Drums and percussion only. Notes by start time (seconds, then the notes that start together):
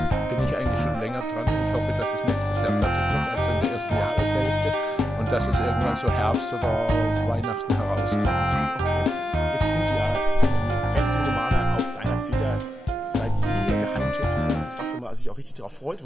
0.11 kick, closed hi-hat
0.39 closed hi-hat
0.66 kick, snare, closed hi-hat
1.47 kick, crash
1.75 closed hi-hat
2.02 closed hi-hat
2.28 snare, closed hi-hat
2.55 closed hi-hat
2.82 kick, closed hi-hat
3.10 closed hi-hat
3.37 closed hi-hat
3.64 snare, closed hi-hat
3.91 closed hi-hat
4.18 kick, closed hi-hat
4.45 closed hi-hat
4.73 closed hi-hat
4.99 snare, closed hi-hat
5.26 closed hi-hat
5.53 kick, closed hi-hat
5.81 closed hi-hat
6.08 kick, closed hi-hat
6.34 snare, closed hi-hat
6.62 closed hi-hat
6.89 kick, closed hi-hat
7.16 closed hi-hat
7.43 closed hi-hat
7.70 snare, closed hi-hat
7.97 snare, closed hi-hat
8.25 kick, closed hi-hat
8.52 closed hi-hat
8.79 closed hi-hat
9.06 snare, closed hi-hat
9.33 closed hi-hat
9.61 kick, closed hi-hat
9.88 closed hi-hat
10.15 closed hi-hat
10.43 snare, closed hi-hat
10.70 closed hi-hat
10.97 kick, closed hi-hat
11.24 snare, closed hi-hat
11.51 kick, closed hi-hat
11.79 snare, closed hi-hat
12.06 closed hi-hat
12.33 kick, crash
12.60 closed hi-hat
12.87 kick, closed hi-hat
13.15 snare, closed hi-hat
13.42 closed hi-hat
13.69 kick, closed hi-hat
13.96 closed hi-hat
14.22 kick, snare, closed hi-hat
14.50 snare, closed hi-hat
14.77 closed hi-hat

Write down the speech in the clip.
Da bin ich eigentlich schon länger dran. Ich hoffe, dass es nächstes Jahr fertig wird, also in der ersten wow. Jahreshälfte. Und dass es irgendwann so Herbst oder Weihnachten herauskommt. Okay. Jetzt sind ja die Fantasy-Romane aus deiner Feder seit jeher Geheimtipps und das ist was, wo man sich auch richtig darauf freut, wo